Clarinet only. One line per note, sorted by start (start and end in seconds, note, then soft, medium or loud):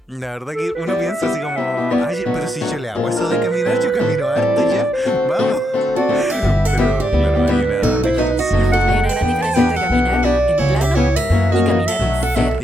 0.54 0.73 A4 medium
0.75 0.86 B4 medium
0.88 1.10 D5 medium
1.08 1.45 E5 medium
1.43 1.58 F#5 medium
1.56 1.92 E5 medium
1.91 2.15 D5 medium
2.13 2.82 B4 medium
3.31 3.53 A#4 medium
3.52 4.22 B4 medium
4.21 4.91 D5 loud
4.93 5.92 C5 medium
5.96 6.33 D5 medium
6.31 6.69 E5 medium
6.67 6.79 F#5 medium
6.80 7.03 E5 medium
7.02 7.52 D5 medium
7.50 7.85 B4 medium
7.83 8.04 A4 medium
8.04 8.19 C5 medium
8.18 8.39 B4 medium
8.40 8.71 D#5 medium
8.72 9.07 F#5 loud
9.06 9.44 G5 medium
9.42 9.56 A5 medium
9.54 9.78 G5 loud
9.77 10.26 F#5 medium
10.25 10.60 D5 loud
10.59 10.76 C#5 medium
10.77 10.82 D#5 medium
10.77 10.97 E5 medium
10.95 11.18 C#5 medium
11.16 11.53 E5 medium
11.51 11.88 D#5 medium
11.87 12.24 E5 medium
12.23 12.37 F#5 medium
12.35 12.57 E5 medium